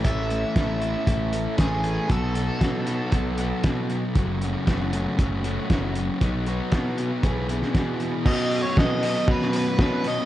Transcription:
<<
  \new Staff \with { instrumentName = "Overdriven electric guitar" } { \time 4/4 \key b \mixolydian \tempo 4 = 117 e''2. gis'4 | a'2.~ a'8 r8 | r1 | r1 |
\tuplet 3/2 { dis''4 cis''8 } dis''8 dis''8 b'8 b'8 b'8 dis''8 | }
  \new Staff \with { instrumentName = "Distorted electric guitar" } { \time 4/4 \key b \mixolydian <a, e a cis' a'>8 <a cis' a'>8 <e a cis' a'>8 <a, e a cis' a'>8 <e a cis' a'>8 <a cis' a'>8 <a, e a cis' a'>8 <a cis' a'>8 | <b, fis b dis' fis'>8 <b dis' fis'>8 <fis b dis' fis'>8 <b, fis b dis' fis'>8 <fis b dis' fis'>8 <b dis' fis'>8 <b, fis b dis' fis'>8 <b dis' fis'>8 | <fis, cis fis a cis' fis'>8 <fis a cis' fis'>8 <fis a cis' fis'>8 <fis, cis fis a cis' fis'>8 <fis a cis' fis'>8 <fis a cis' fis'>8 <fis, cis fis a cis' fis'>8 <fis a cis' fis'>8 | <b, fis b dis' fis'>8 <b dis' fis'>8 <fis b dis' fis'>8 <b, fis b dis' fis'>8 <b, e b e' gis'>8 <b e' gis'>8 <b, e b e' gis'>8 <b e' gis'>8 |
<b, fis b cis' fis'>4 <b, fis b cis' fis'>8 <b, fis b cis' fis'>8 <b, fis b cis' fis'>4 <b, fis b cis' fis'>8 <b, fis b cis' fis'>8 | }
  \new Staff \with { instrumentName = "Picked electric bass" } { \clef bass \time 4/4 \key b \mixolydian a,,4 a,,4 a,,4 a,,4 | b,,4 b,4 b,,4 b,4 | fis,,4 fis,,4 fis,,4 fis,,4 | b,,4 b,4 b,,4 b,4 |
b,4 b,4 b,4 b,4 | }
  \new DrumStaff \with { instrumentName = "Drums" } \drummode { \time 4/4 <hh bd>8 hh8 <hh bd sn>8 hh8 <hh bd>8 hh8 <hh bd sn>8 hh8 | <hh bd>8 hh8 <hh bd sn>8 hh8 <hh bd>8 hh8 <hh bd sn>8 hh8 | <hh bd>8 hh8 <hh bd sn>8 hh8 <hh bd>8 hh8 <hh bd sn>8 hh8 | <hh bd>8 hh8 <hh bd sn>8 hh8 <hh bd>8 hh16 sn16 <hh bd sn>8 hh8 |
<cymc bd>8 hho8 <bd sn>8 hho8 bd16 sn16 hho8 <bd sn>8 hho8 | }
>>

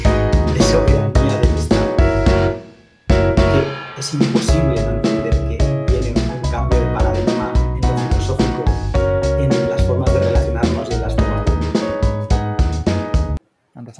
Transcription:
<<
  \new Staff \with { instrumentName = "Grand piano" } { \time 4/4 \key fis \mixolydian \tempo 4 = 108 << { r1 | r1 | r2. <gis' e''>16 <b' gis''>16 <dis'' b''>16 <e'' cis'''>16~ | <e'' cis'''>16 r4 r16 b''8 b''16 gis''16 fis''8 fis''8 gis''8 |
r2. <e' cis''>16 <gis' e''>16 <ais' fis''>16 <e' cis''>16~ | <e' cis''>16 r4 r16 b''8 gis''8 fis''8 gis''4 | } \\ { <dis' fis' gis' b' dis''>4 <dis' fis' gis' b' cis''>4 <dis' fis' gis' b' dis''>4 <dis' fis' gis' b' cis''>8 <e' fis' ais' cis'' e''>8 | <e' fis' ais' cis'' e''>8 r4 <e' fis' ais' cis'' e''>8 <e' fis' ais' cis'' e''>8 r4. | <e' gis' cis'' e''>8 <e' gis' cis'' e''>8 <e' gis' cis'' e''>4 <e' gis' cis'' dis''>4 r4 | <dis' fis' b' dis''>8 <dis' fis' b' cis''>8 <dis' fis' b' dis''>4 <dis' fis' b' fis''>4 <dis' fis' b'>4 |
<cis' fis' ais' cis''>8 <cis' fis' ais' cis''>8 <cis' fis' ais' cis''>4 <cis' fis' ais' cis''>4 r4 | <dis' gis' b' dis''>8 <dis' gis' b' dis''>8 <dis' gis' b' c'' cis''>4 <dis' gis' b' fis''>4 <dis' gis' b' dis''>4 | } >> }
  \new Staff \with { instrumentName = "Grand piano" } { \clef bass \time 4/4 \key fis \mixolydian gis,4. r2 r8 | r1 | cis4. r2 r8 | b,4. r2 r8 |
r1 | gis,4. r2 r8 | }
  \new Staff \with { instrumentName = "Fingered electric bass" } { \clef bass \time 4/4 \key fis \mixolydian gis,,8 dis,8 gis,,8 gis,8 gis,8 dis,8 gis,,16 r16 fis,,16 g,,16 | fis,,8 r4 fis,,8 fis,,8 r4. | cis,8 gis,,8 r8 cis,8 cis8 gis,,8 b,,16 r16 cis,16 c,16 | b,,8 fis,,8 r8 b,,8 b,8 fis,,8 ais,,16 r16 gis,,16 g,,16 |
fis,,8 cis,8 r8 fis,8 fis,8 cis,8 e,16 r16 ais,,16 a,,16 | gis,,8 dis,8 r8 gis,8 gis,8 dis,8 fis,16 r16 dis,16 d,16 | }
  \new DrumStaff \with { instrumentName = "Drums" } \drummode { \time 4/4 <hh bd>8 <hh bd>16 sn16 <hh sn>8 <hh bd>8 <hh bd>16 hh16 <hh bd sn>16 hh16 <hh sn>8 <hho bd>8 | <cymc bd sn>4 r8 <bd sn>8 <cymc bd sn>4 r8 sn16 sn16 | <hh bd>8 hh8 <hh sn>8 <hh bd>8 <hh bd>8 <hh bd sn>16 hh16 <hh sn>8 hh8 | <hh bd>8 <hh bd>16 sn16 <hh sn>8 <hh bd>8 <hh bd>16 <hh sn>16 <hh bd sn>16 hh16 <hh sn>8 <hho bd>8 |
<hh bd>8 hh8 <hh sn>8 <hh bd>8 <hh bd>16 sn16 <hh bd>8 <hh sn>8 hh8 | <hh bd>8 <hh bd>16 sn16 <hh sn>8 <hh bd>8 <hh bd>8 <hh bd sn>16 hh16 <hh sn>8 <hh bd>8 | }
>>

